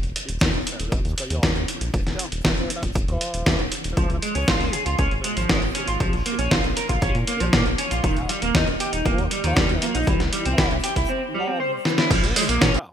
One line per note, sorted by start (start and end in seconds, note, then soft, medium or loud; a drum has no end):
0.03 0.13 D#1 medium
0.03 closed hi-hat soft
0.16 closed hi-hat medium
0.29 0.38 D#1 medium
0.29 closed hi-hat soft
0.41 0.51 D#2 loud
0.41 kick loud
0.41 snare loud
0.41 closed hi-hat soft
0.54 0.64 D#1 medium
0.54 closed hi-hat soft
0.67 closed hi-hat medium
0.79 0.89 D#1 medium
0.79 closed hi-hat medium
0.92 1.02 D#1 medium
0.92 kick loud
0.92 closed hi-hat soft
1.05 1.15 D#2 medium
1.05 closed hi-hat soft
1.18 closed hi-hat medium
1.30 1.40 D#2 medium
1.30 closed hi-hat medium
1.43 1.53 D#2 medium
1.43 kick loud
1.43 snare loud
1.43 closed hi-hat soft
1.56 1.65 D#2 medium
1.56 closed hi-hat soft
1.68 closed hi-hat medium
1.81 1.91 A#1 medium
1.81 closed hi-hat medium
1.94 2.04 D#1 loud
1.94 kick loud
1.94 closed hi-hat soft
2.06 2.16 D#1 medium
2.06 snare soft
2.06 closed hi-hat soft
2.19 closed hi-hat medium
2.32 2.42 D#1 medium
2.32 closed hi-hat soft
2.45 2.54 D#1 loud
2.45 kick loud
2.45 snare loud
2.45 closed hi-hat soft
2.57 2.67 D#1 medium
2.57 closed hi-hat soft
2.70 closed hi-hat medium
2.83 2.93 D#1 medium
2.83 kick medium
2.83 closed hi-hat medium
2.95 3.05 D#1 loud
2.95 kick loud
2.95 closed hi-hat soft
3.08 3.18 D#2 medium
3.08 closed hi-hat soft
3.21 closed hi-hat medium
3.34 3.43 D#1 medium
3.34 closed hi-hat medium
3.46 3.56 D#2 loud
3.46 kick loud
3.46 snare loud
3.46 closed hi-hat soft
3.59 3.69 D#1 medium
3.59 closed hi-hat soft
3.72 closed hi-hat medium
3.84 3.94 D#1 medium
3.84 closed hi-hat medium
3.97 4.07 C#2 loud
3.97 4.09 F3 medium
3.97 kick loud
3.97 closed hi-hat soft
4.10 4.20 C#2 medium
4.10 closed hi-hat soft
4.22 4.33 G#3 medium
4.22 closed hi-hat medium
4.35 4.45 C#2 medium
4.35 4.47 C#4 medium
4.35 closed hi-hat soft
4.48 4.58 G#1 loud
4.48 4.60 F4 medium
4.48 kick loud
4.48 snare loud
4.48 closed hi-hat soft
4.60 4.70 C#2 medium
4.60 closed hi-hat soft
4.73 4.84 G#4 medium
4.73 closed hi-hat medium
4.86 4.96 C#2 medium
4.86 4.97 F4 medium
4.86 closed hi-hat soft
4.99 5.09 C#2 loud
4.99 5.11 C#4 medium
4.99 kick loud
4.99 closed hi-hat soft
5.11 5.21 G#1 medium
5.11 closed hi-hat soft
5.24 5.35 G#3 medium
5.24 closed hi-hat medium
5.37 5.47 G#1 medium
5.37 5.49 F3 medium
5.37 closed hi-hat soft
5.49 5.59 G#1 loud
5.49 5.60 G#3 medium
5.49 kick loud
5.49 snare loud
5.49 closed hi-hat soft
5.62 5.72 G#1 medium
5.62 closed hi-hat soft
5.75 5.87 C#4 medium
5.75 closed hi-hat medium
5.88 5.98 G#1 medium
5.88 5.98 F4 medium
5.88 closed hi-hat soft
6.00 6.10 A#1 medium
6.00 6.13 F3 medium
6.00 kick loud
6.00 closed hi-hat soft
6.13 6.23 A#1 medium
6.13 closed hi-hat soft
6.26 6.37 A#3 medium
6.26 closed hi-hat medium
6.39 6.48 A#1 medium
6.39 6.51 C#4 loud
6.39 closed hi-hat soft
6.51 6.61 A#1 loud
6.51 6.63 F4 medium
6.51 kick loud
6.51 snare loud
6.51 closed hi-hat soft
6.64 6.74 A#1 medium
6.64 closed hi-hat soft
6.77 6.87 A#4 medium
6.77 closed hi-hat medium
6.89 6.99 A#1 medium
6.89 7.00 F4 medium
6.89 kick medium
6.89 closed hi-hat medium
7.02 7.12 A#1 loud
7.02 7.14 C#4 medium
7.02 kick loud
7.02 closed hi-hat soft
7.15 7.25 A#2 medium
7.15 closed hi-hat soft
7.27 7.38 A#3 medium
7.27 closed hi-hat medium
7.40 7.50 A#1 medium
7.40 7.52 F3 loud
7.40 closed hi-hat soft
7.53 7.63 A#2 medium
7.53 7.64 A#3 medium
7.53 kick loud
7.53 snare loud
7.53 closed hi-hat soft
7.66 7.76 A#1 medium
7.66 closed hi-hat soft
7.78 7.91 C#4 medium
7.78 closed hi-hat medium
7.91 8.01 A#1 medium
7.91 8.02 F4 medium
7.91 closed hi-hat soft
8.04 8.14 D#1 loud
8.04 8.16 D#3 medium
8.04 kick loud
8.04 closed hi-hat soft
8.17 8.27 D#1 medium
8.17 closed hi-hat soft
8.29 8.40 G3 medium
8.29 closed hi-hat medium
8.42 8.52 D#1 medium
8.42 8.54 A#3 loud
8.42 closed hi-hat soft
8.55 8.65 D#2 loud
8.55 8.67 D#4 medium
8.55 kick loud
8.55 snare loud
8.55 closed hi-hat soft
8.67 8.77 D#1 medium
8.67 closed hi-hat soft
8.80 8.91 G4 medium
8.80 closed hi-hat medium
8.93 9.03 D#1 medium
8.93 9.04 D#4 medium
8.93 closed hi-hat medium
9.05 9.15 D#1 loud
9.05 9.18 A#3 medium
9.05 kick loud
9.05 closed hi-hat soft
9.18 9.28 D#2 medium
9.18 closed hi-hat soft
9.31 9.42 G3 medium
9.31 closed hi-hat medium
9.44 9.54 D#2 medium
9.44 9.56 D#3 loud
9.44 closed hi-hat medium
9.56 9.66 D#2 medium
9.56 9.67 G3 medium
9.56 kick loud
9.56 snare loud
9.56 closed hi-hat soft
9.69 9.79 D#2 medium
9.69 closed hi-hat soft
9.82 9.94 A#3 medium
9.82 closed hi-hat medium
9.95 10.05 A#1 medium
9.95 10.05 D#4 medium
9.95 closed hi-hat soft
10.07 10.17 C2 loud
10.07 10.19 E3 medium
10.07 kick loud
10.07 closed hi-hat soft
10.20 10.30 C2 medium
10.20 snare soft
10.20 closed hi-hat soft
10.33 10.43 G3 medium
10.33 closed hi-hat medium
10.45 10.55 C2 medium
10.45 10.58 C4 loud
10.45 closed hi-hat soft
10.58 10.68 C2 loud
10.58 10.70 E4 medium
10.58 kick loud
10.58 snare loud
10.58 closed hi-hat medium
10.71 10.81 C2 medium
10.71 closed hi-hat soft
10.84 10.94 G4 medium
10.84 closed hi-hat medium
10.96 11.06 C2 medium
10.96 11.07 E4 medium
10.96 kick medium
10.96 closed hi-hat medium
11.09 11.21 C4 medium
11.34 11.46 G3 loud
11.47 11.58 C4 medium
11.60 11.71 C5 medium
11.85 11.96 E3 medium
11.85 snare medium
11.98 12.09 E4 loud
11.98 snare medium
12.11 12.20 A#1 loud
12.11 12.23 F3 medium
12.11 kick loud
12.11 closed hi-hat medium
12.11 tambourine soft
12.11 crash loud
12.23 12.33 A#1 medium
12.23 closed hi-hat soft
12.23 tambourine soft
12.36 12.47 G#3 medium
12.36 open hi-hat loud
12.36 tambourine medium
12.49 12.59 A#1 medium
12.49 12.61 A#3 loud
12.49 closed hi-hat medium
12.49 tambourine soft
12.61 12.71 A#2 loud
12.61 12.74 C#4 medium
12.61 kick loud
12.61 snare loud
12.61 closed hi-hat medium
12.61 tambourine soft
12.74 12.79 A#1 medium
12.74 closed hi-hat soft
12.74 tambourine soft